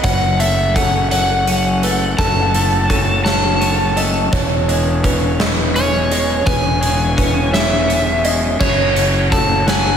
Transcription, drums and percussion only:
0.04 kick medium
0.04 closed hi-hat medium
0.40 closed hi-hat soft
0.76 kick medium
0.76 closed hi-hat soft
1.11 closed hi-hat medium
1.47 closed hi-hat soft
1.83 closed hi-hat soft
2.19 kick medium
2.19 closed hi-hat medium
2.54 closed hi-hat soft
2.90 kick medium
2.90 closed hi-hat soft
3.26 snare medium
3.26 closed hi-hat medium
3.61 closed hi-hat soft
3.97 closed hi-hat soft
4.33 kick medium
4.33 closed hi-hat medium
4.69 closed hi-hat soft
5.04 kick medium
5.04 closed hi-hat soft
5.40 snare medium
5.40 closed hi-hat medium
5.76 closed hi-hat soft
6.11 closed hi-hat medium
6.47 kick medium
6.47 closed hi-hat medium
6.83 closed hi-hat soft
7.18 kick medium
7.18 closed hi-hat soft
7.54 snare medium
7.54 closed hi-hat medium
7.90 closed hi-hat soft
8.25 closed hi-hat soft
8.61 kick medium
8.61 crash medium
8.96 closed hi-hat soft
9.32 kick medium
9.32 closed hi-hat soft
9.68 snare medium
9.68 closed hi-hat medium

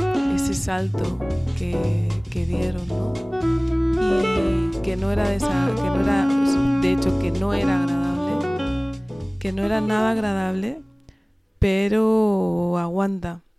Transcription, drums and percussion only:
0.14 snare medium
0.14 ride soft
0.52 closed hi-hat soft
0.78 open hi-hat soft
1.04 cross-stick medium
1.04 closed hi-hat medium
1.30 open hi-hat soft
1.46 snare soft
1.57 closed hi-hat soft
1.73 open hi-hat soft
1.84 open hi-hat soft
2.10 cross-stick medium
2.10 closed hi-hat medium
2.25 open hi-hat soft
2.36 open hi-hat soft
2.62 closed hi-hat soft
2.78 open hi-hat soft
2.89 open hi-hat soft
3.15 cross-stick medium
3.15 closed hi-hat medium
3.41 open hi-hat soft
3.68 closed hi-hat soft
3.93 open hi-hat soft
4.19 cross-stick medium
4.19 closed hi-hat medium
4.36 kick medium
4.36 ride medium
4.72 closed hi-hat soft
4.88 open hi-hat soft
4.98 open hi-hat soft
5.14 kick medium
5.25 cross-stick medium
5.25 closed hi-hat medium
5.40 snare soft
5.51 open hi-hat soft
5.77 closed hi-hat soft
6.04 open hi-hat soft
6.30 cross-stick medium
6.30 closed hi-hat medium
6.45 open hi-hat soft
6.56 open hi-hat soft
6.82 closed hi-hat medium
6.98 open hi-hat soft
7.09 open hi-hat soft
7.35 cross-stick medium
7.35 closed hi-hat medium
7.61 open hi-hat soft
7.88 closed hi-hat soft
8.04 open hi-hat soft
8.15 open hi-hat soft
8.41 cross-stick medium
8.41 closed hi-hat medium
8.56 open hi-hat soft
8.67 open hi-hat soft
8.93 closed hi-hat soft
9.08 open hi-hat soft
9.20 open hi-hat soft
9.46 cross-stick medium
9.46 closed hi-hat medium
9.62 open hi-hat soft
9.73 open hi-hat soft
9.99 closed hi-hat soft
10.15 snare soft
10.25 open hi-hat soft
10.51 cross-stick medium
10.51 closed hi-hat medium
10.67 open hi-hat soft
10.78 open hi-hat soft
11.03 closed hi-hat soft
11.30 open hi-hat soft
11.56 cross-stick medium
11.56 closed hi-hat soft

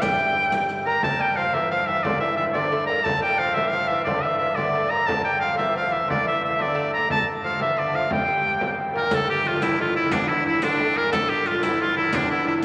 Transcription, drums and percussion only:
0.02 riq medium
0.02 frame drum medium
0.18 riq soft
0.52 riq medium
0.52 frame drum medium
0.69 riq soft
1.03 frame drum medium
1.20 frame drum soft
1.53 frame drum medium
1.71 frame drum soft
2.05 frame drum medium
2.22 frame drum soft
2.55 frame drum medium
2.72 frame drum soft
3.06 frame drum medium
3.24 frame drum soft
3.57 frame drum medium
3.74 frame drum soft
4.07 frame drum medium
4.41 frame drum soft
4.58 frame drum medium
4.75 frame drum soft
4.92 frame drum soft
5.08 frame drum medium
5.26 frame drum soft
5.59 frame drum medium
5.77 frame drum soft
6.10 frame drum medium
6.27 frame drum soft
6.60 frame drum medium
6.77 frame drum soft
7.10 frame drum medium
7.26 frame drum soft
7.60 frame drum medium
7.77 frame drum soft
8.11 frame drum medium
8.27 frame drum soft
8.61 frame drum medium
8.78 frame drum soft
9.11 riq medium
9.11 frame drum medium
9.28 frame drum soft
9.45 riq soft
9.62 riq soft
9.62 frame drum medium
9.80 frame drum soft
10.11 riq medium
10.11 frame drum loud
10.29 frame drum soft
10.62 riq medium
10.62 frame drum medium
10.80 frame drum soft
11.13 riq medium
11.13 frame drum medium
11.30 frame drum soft
11.46 riq soft
11.63 riq soft
11.63 frame drum medium
11.80 frame drum soft
12.13 riq medium
12.13 frame drum medium
12.48 frame drum soft

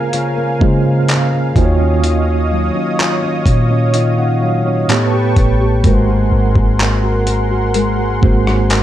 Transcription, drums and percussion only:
0.13 closed hi-hat medium
0.61 kick loud
1.08 clap loud
1.08 closed hi-hat medium
1.56 kick loud
1.56 closed hi-hat medium
2.04 closed hi-hat medium
3.00 clap loud
3.46 kick medium
3.46 closed hi-hat medium
3.94 closed hi-hat medium
4.89 clap loud
4.89 closed hi-hat medium
5.36 kick medium
5.36 closed hi-hat medium
5.84 kick loud
5.84 closed hi-hat medium
6.56 kick medium
6.80 clap loud
7.27 closed hi-hat medium
7.74 closed hi-hat medium
8.23 kick loud
8.47 cross-stick loud
8.70 clap loud
8.70 closed hi-hat medium

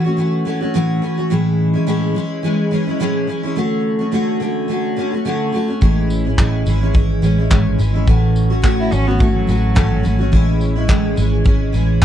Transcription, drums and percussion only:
5.82 kick medium
6.10 tambourine medium
6.38 kick loud
6.38 clap loud
6.67 tambourine medium
6.95 kick loud
7.23 tambourine soft
7.51 kick loud
7.51 clap loud
7.79 tambourine medium
8.08 kick loud
8.36 tambourine medium
8.64 kick loud
8.64 clap loud
8.92 tambourine medium
9.20 kick loud
9.49 tambourine soft
9.77 kick loud
9.77 clap loud
10.05 tambourine medium
10.33 kick loud
10.61 tambourine medium
10.89 kick loud
10.89 clap loud
11.17 tambourine medium
11.46 kick loud
11.74 tambourine soft

